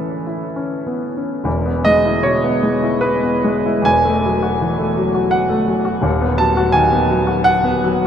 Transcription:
0, 0, Header, 1, 2, 480
1, 0, Start_track
1, 0, Key_signature, 4, "major"
1, 0, Tempo, 895522
1, 781, Tempo, 785340
1, 782, Time_signature, 3, 2, 24, 8
1, 1741, Tempo, 831025
1, 2221, Tempo, 751880
1, 2701, Tempo, 714286
1, 4621, Tempo, 790514
1, 4982, End_track
2, 0, Start_track
2, 0, Title_t, "Grand piano"
2, 0, Program_c, 0, 0
2, 0, Control_c, 0, 64, 127
2, 0, Note_on_c, 0, 45, 40
2, 0, Note_on_c, 0, 52, 30
2, 0, Note_on_c, 0, 61, 35
2, 0, Note_on_c, 0, 64, 37
2, 0, Note_on_c, 0, 69, 44
2, 0, Note_on_c, 0, 71, 55
2, 77, Note_off_c, 0, 64, 0
2, 143, Note_on_c, 0, 64, 36
2, 239, Note_off_c, 0, 52, 0
2, 298, Note_off_c, 0, 69, 0
2, 301, Note_off_c, 0, 61, 0
2, 301, Note_on_c, 0, 61, 37
2, 400, Note_off_c, 0, 64, 0
2, 464, Note_on_c, 0, 59, 35
2, 564, Note_off_c, 0, 61, 0
2, 626, Note_on_c, 0, 61, 31
2, 630, Note_off_c, 0, 59, 0
2, 759, Note_off_c, 0, 45, 0
2, 771, Note_on_c, 0, 28, 54
2, 775, Note_on_c, 0, 40, 55
2, 779, Note_off_c, 0, 61, 0
2, 794, Control_c, 0, 64, 0
2, 795, Note_off_c, 0, 71, 0
2, 904, Note_on_c, 0, 59, 49
2, 913, Control_c, 0, 64, 127
2, 1018, Note_on_c, 0, 75, 90
2, 1026, Note_on_c, 0, 56, 46
2, 1099, Note_off_c, 0, 59, 0
2, 1146, Note_on_c, 0, 64, 46
2, 1219, Note_off_c, 0, 56, 0
2, 1254, Note_on_c, 0, 73, 75
2, 1262, Note_off_c, 0, 75, 0
2, 1263, Note_on_c, 0, 47, 46
2, 1337, Note_off_c, 0, 64, 0
2, 1379, Note_on_c, 0, 59, 47
2, 1454, Note_off_c, 0, 47, 0
2, 1498, Note_on_c, 0, 56, 47
2, 1570, Note_off_c, 0, 59, 0
2, 1621, Note_on_c, 0, 64, 42
2, 1691, Note_off_c, 0, 56, 0
2, 1729, Note_on_c, 0, 71, 76
2, 1735, Note_off_c, 0, 73, 0
2, 1859, Note_on_c, 0, 59, 52
2, 1982, Note_on_c, 0, 56, 54
2, 2007, Note_off_c, 0, 64, 0
2, 2056, Note_off_c, 0, 59, 0
2, 2104, Note_on_c, 0, 64, 50
2, 2175, Note_off_c, 0, 56, 0
2, 2190, Note_off_c, 0, 40, 0
2, 2193, Note_off_c, 0, 28, 0
2, 2198, Note_on_c, 0, 40, 54
2, 2216, Note_off_c, 0, 71, 0
2, 2216, Note_on_c, 0, 80, 92
2, 2221, Note_off_c, 0, 64, 0
2, 2221, Note_on_c, 0, 28, 55
2, 2231, Control_c, 0, 64, 0
2, 2323, Control_c, 0, 64, 127
2, 2344, Note_on_c, 0, 57, 48
2, 2472, Note_on_c, 0, 54, 55
2, 2536, Note_off_c, 0, 57, 0
2, 2583, Note_on_c, 0, 66, 55
2, 2658, Note_off_c, 0, 54, 0
2, 2705, Note_on_c, 0, 52, 47
2, 2775, Note_off_c, 0, 66, 0
2, 2822, Note_on_c, 0, 57, 51
2, 2900, Note_off_c, 0, 52, 0
2, 2945, Note_on_c, 0, 54, 53
2, 3017, Note_off_c, 0, 57, 0
2, 3060, Note_on_c, 0, 66, 49
2, 3138, Note_off_c, 0, 54, 0
2, 3170, Note_on_c, 0, 78, 82
2, 3184, Note_off_c, 0, 80, 0
2, 3294, Note_on_c, 0, 57, 52
2, 3415, Note_on_c, 0, 54, 54
2, 3449, Note_off_c, 0, 66, 0
2, 3495, Note_off_c, 0, 57, 0
2, 3534, Note_on_c, 0, 66, 57
2, 3616, Note_off_c, 0, 54, 0
2, 3630, Note_off_c, 0, 40, 0
2, 3643, Note_off_c, 0, 28, 0
2, 3646, Note_on_c, 0, 27, 57
2, 3651, Note_on_c, 0, 39, 61
2, 3662, Note_off_c, 0, 78, 0
2, 3663, Note_off_c, 0, 66, 0
2, 3681, Control_c, 0, 64, 0
2, 3778, Note_on_c, 0, 59, 50
2, 3787, Control_c, 0, 64, 127
2, 3891, Note_on_c, 0, 81, 86
2, 3900, Note_on_c, 0, 54, 58
2, 3973, Note_off_c, 0, 59, 0
2, 4018, Note_on_c, 0, 66, 62
2, 4094, Note_off_c, 0, 54, 0
2, 4121, Note_on_c, 0, 80, 88
2, 4128, Note_on_c, 0, 51, 57
2, 4137, Note_off_c, 0, 81, 0
2, 4213, Note_off_c, 0, 66, 0
2, 4251, Note_on_c, 0, 59, 58
2, 4328, Note_off_c, 0, 51, 0
2, 4373, Note_on_c, 0, 54, 54
2, 4448, Note_off_c, 0, 59, 0
2, 4488, Note_on_c, 0, 66, 55
2, 4569, Note_off_c, 0, 54, 0
2, 4604, Note_on_c, 0, 78, 98
2, 4611, Note_off_c, 0, 80, 0
2, 4725, Note_on_c, 0, 59, 61
2, 4847, Note_on_c, 0, 54, 63
2, 4876, Note_off_c, 0, 66, 0
2, 4927, Note_off_c, 0, 59, 0
2, 4982, Note_off_c, 0, 27, 0
2, 4982, Note_off_c, 0, 39, 0
2, 4982, Note_off_c, 0, 54, 0
2, 4982, Note_off_c, 0, 78, 0
2, 4982, End_track
0, 0, End_of_file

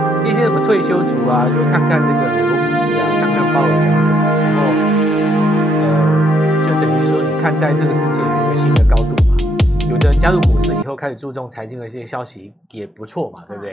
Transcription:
0, 0, Header, 1, 3, 480
1, 0, Start_track
1, 0, Tempo, 500000
1, 10391, End_track
2, 0, Start_track
2, 0, Title_t, "Ambient pad"
2, 0, Program_c, 0, 92
2, 0, Note_on_c, 0, 51, 76
2, 0, Note_on_c, 0, 60, 69
2, 0, Note_on_c, 0, 67, 82
2, 396, Note_off_c, 0, 51, 0
2, 396, Note_off_c, 0, 60, 0
2, 396, Note_off_c, 0, 67, 0
2, 412, Note_on_c, 0, 50, 75
2, 412, Note_on_c, 0, 58, 70
2, 412, Note_on_c, 0, 65, 82
2, 1996, Note_off_c, 0, 50, 0
2, 1996, Note_off_c, 0, 58, 0
2, 2011, Note_on_c, 0, 51, 78
2, 2012, Note_on_c, 0, 56, 68
2, 5173, Note_off_c, 0, 65, 0
2, 5180, Note_off_c, 0, 56, 0
2, 5212, Note_on_c, 0, 60, 69
2, 5213, Note_on_c, 0, 67, 84
2, 6773, Note_off_c, 0, 51, 0
2, 6796, Note_off_c, 0, 60, 0
2, 6796, Note_off_c, 0, 67, 0
2, 6812, Note_on_c, 0, 50, 77
2, 6812, Note_on_c, 0, 58, 67
2, 6812, Note_on_c, 0, 65, 85
2, 8396, Note_off_c, 0, 50, 0
2, 8396, Note_off_c, 0, 58, 0
2, 8396, Note_off_c, 0, 65, 0
2, 8412, Note_on_c, 0, 51, 76
2, 8412, Note_on_c, 0, 56, 68
2, 8412, Note_on_c, 0, 65, 86
2, 10391, Note_off_c, 0, 51, 0
2, 10391, Note_off_c, 0, 56, 0
2, 10391, Note_off_c, 0, 65, 0
2, 10391, End_track
3, 0, Start_track
3, 0, Title_t, "Drums"
3, 8412, Note_on_c, 9, 36, 89
3, 8412, Note_on_c, 9, 42, 75
3, 8508, Note_off_c, 9, 36, 0
3, 8508, Note_off_c, 9, 42, 0
3, 8612, Note_on_c, 9, 42, 52
3, 8708, Note_off_c, 9, 42, 0
3, 8812, Note_on_c, 9, 36, 94
3, 8812, Note_on_c, 9, 42, 78
3, 8908, Note_off_c, 9, 36, 0
3, 8908, Note_off_c, 9, 42, 0
3, 9012, Note_on_c, 9, 42, 52
3, 9108, Note_off_c, 9, 42, 0
3, 9212, Note_on_c, 9, 36, 96
3, 9212, Note_on_c, 9, 42, 77
3, 9308, Note_off_c, 9, 36, 0
3, 9308, Note_off_c, 9, 42, 0
3, 9412, Note_on_c, 9, 42, 51
3, 9508, Note_off_c, 9, 42, 0
3, 9612, Note_on_c, 9, 36, 92
3, 9612, Note_on_c, 9, 42, 80
3, 9708, Note_off_c, 9, 36, 0
3, 9708, Note_off_c, 9, 42, 0
3, 9721, Note_on_c, 9, 42, 36
3, 9817, Note_off_c, 9, 42, 0
3, 10012, Note_on_c, 9, 36, 89
3, 10013, Note_on_c, 9, 42, 82
3, 10108, Note_off_c, 9, 36, 0
3, 10109, Note_off_c, 9, 42, 0
3, 10212, Note_on_c, 9, 42, 53
3, 10308, Note_off_c, 9, 42, 0
3, 10391, End_track
0, 0, End_of_file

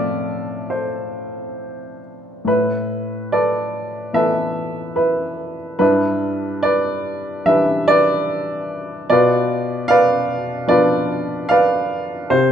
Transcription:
0, 0, Header, 1, 2, 480
1, 0, Start_track
1, 0, Tempo, 870827
1, 1357, Tempo, 836820
1, 1358, Time_signature, 4, 2, 24, 8
1, 3277, Tempo, 826446
1, 4717, Tempo, 806452
1, 7234, End_track
2, 0, Start_track
2, 0, Title_t, "Grand piano"
2, 0, Program_c, 0, 0
2, 0, Control_c, 0, 64, 127
2, 0, Note_on_c, 0, 45, 60
2, 0, Note_on_c, 0, 53, 37
2, 0, Note_on_c, 0, 57, 36
2, 0, Note_on_c, 0, 60, 41
2, 0, Note_on_c, 0, 69, 67
2, 0, Note_on_c, 0, 74, 74
2, 0, Note_on_c, 0, 76, 72
2, 0, Note_on_c, 0, 77, 88
2, 368, Note_off_c, 0, 69, 0
2, 386, Note_on_c, 0, 72, 52
2, 392, Note_on_c, 0, 69, 35
2, 398, Note_off_c, 0, 74, 0
2, 1099, Note_off_c, 0, 72, 0
2, 1332, Note_off_c, 0, 45, 0
2, 1333, Note_off_c, 0, 53, 0
2, 1334, Note_off_c, 0, 57, 0
2, 1335, Note_off_c, 0, 60, 0
2, 1339, Note_off_c, 0, 69, 0
2, 1348, Note_on_c, 0, 45, 51
2, 1364, Control_c, 0, 64, 0
2, 1364, Note_on_c, 0, 64, 49
2, 1365, Note_on_c, 0, 71, 68
2, 1366, Note_off_c, 0, 77, 0
2, 1367, Note_off_c, 0, 76, 0
2, 1477, Control_c, 0, 64, 127
2, 1846, Note_off_c, 0, 71, 0
2, 1851, Note_on_c, 0, 74, 77
2, 1854, Note_on_c, 0, 71, 57
2, 1857, Note_on_c, 0, 69, 59
2, 2303, Note_off_c, 0, 64, 0
2, 2314, Note_off_c, 0, 71, 0
2, 2314, Note_on_c, 0, 52, 39
2, 2316, Note_on_c, 0, 59, 41
2, 2317, Note_on_c, 0, 57, 38
2, 2318, Note_off_c, 0, 69, 0
2, 2321, Note_on_c, 0, 76, 77
2, 2323, Note_on_c, 0, 71, 57
2, 2326, Note_on_c, 0, 69, 54
2, 2342, Note_off_c, 0, 74, 0
2, 2778, Note_off_c, 0, 76, 0
2, 2781, Note_off_c, 0, 71, 0
2, 2789, Note_on_c, 0, 71, 66
2, 2795, Note_on_c, 0, 64, 51
2, 3131, Note_off_c, 0, 71, 0
2, 3250, Note_off_c, 0, 45, 0
2, 3251, Note_off_c, 0, 52, 0
2, 3252, Note_off_c, 0, 59, 0
2, 3252, Note_off_c, 0, 64, 0
2, 3253, Note_off_c, 0, 57, 0
2, 3257, Note_off_c, 0, 69, 0
2, 3265, Note_on_c, 0, 71, 78
2, 3269, Note_on_c, 0, 43, 55
2, 3275, Note_on_c, 0, 64, 56
2, 3276, Note_on_c, 0, 62, 58
2, 3286, Control_c, 0, 64, 0
2, 3378, Control_c, 0, 64, 127
2, 3752, Note_on_c, 0, 74, 85
2, 3754, Note_off_c, 0, 71, 0
2, 3763, Note_on_c, 0, 71, 58
2, 4214, Note_off_c, 0, 74, 0
2, 4216, Note_off_c, 0, 64, 0
2, 4217, Note_off_c, 0, 62, 0
2, 4232, Note_on_c, 0, 52, 43
2, 4233, Note_on_c, 0, 55, 39
2, 4234, Note_on_c, 0, 62, 48
2, 4234, Note_on_c, 0, 76, 86
2, 4241, Note_off_c, 0, 71, 0
2, 4250, Note_on_c, 0, 71, 55
2, 4478, Note_on_c, 0, 74, 96
2, 4481, Note_off_c, 0, 71, 0
2, 4484, Note_off_c, 0, 76, 0
2, 4490, Note_on_c, 0, 71, 59
2, 4938, Note_off_c, 0, 74, 0
2, 5173, Note_off_c, 0, 43, 0
2, 5173, Note_off_c, 0, 52, 0
2, 5174, Note_off_c, 0, 55, 0
2, 5174, Note_off_c, 0, 62, 0
2, 5183, Note_off_c, 0, 71, 0
2, 5197, Note_on_c, 0, 74, 90
2, 5199, Note_on_c, 0, 47, 68
2, 5208, Control_c, 0, 64, 0
2, 5210, Note_on_c, 0, 65, 64
2, 5211, Note_on_c, 0, 71, 67
2, 5300, Control_c, 0, 64, 127
2, 5647, Note_off_c, 0, 74, 0
2, 5664, Note_on_c, 0, 77, 98
2, 5670, Note_off_c, 0, 71, 0
2, 5677, Note_on_c, 0, 74, 72
2, 5679, Note_on_c, 0, 71, 74
2, 6119, Note_off_c, 0, 77, 0
2, 6127, Note_off_c, 0, 65, 0
2, 6134, Note_off_c, 0, 74, 0
2, 6134, Note_on_c, 0, 53, 49
2, 6139, Note_on_c, 0, 59, 45
2, 6143, Note_on_c, 0, 74, 87
2, 6145, Note_on_c, 0, 62, 51
2, 6146, Note_off_c, 0, 71, 0
2, 6155, Note_on_c, 0, 65, 63
2, 6155, Note_on_c, 0, 71, 65
2, 6621, Note_on_c, 0, 77, 92
2, 6624, Note_off_c, 0, 74, 0
2, 6627, Note_off_c, 0, 71, 0
2, 6632, Note_on_c, 0, 74, 68
2, 6635, Note_on_c, 0, 71, 68
2, 7084, Note_off_c, 0, 53, 0
2, 7086, Note_off_c, 0, 59, 0
2, 7089, Note_off_c, 0, 62, 0
2, 7090, Note_off_c, 0, 47, 0
2, 7094, Note_off_c, 0, 74, 0
2, 7095, Note_off_c, 0, 65, 0
2, 7095, Note_off_c, 0, 71, 0
2, 7106, Note_on_c, 0, 48, 65
2, 7106, Note_on_c, 0, 72, 82
2, 7113, Note_on_c, 0, 67, 59
2, 7121, Control_c, 0, 64, 0
2, 7127, Note_off_c, 0, 77, 0
2, 7229, Control_c, 0, 64, 127
2, 7234, Note_off_c, 0, 48, 0
2, 7234, Note_off_c, 0, 67, 0
2, 7234, Note_off_c, 0, 72, 0
2, 7234, End_track
0, 0, End_of_file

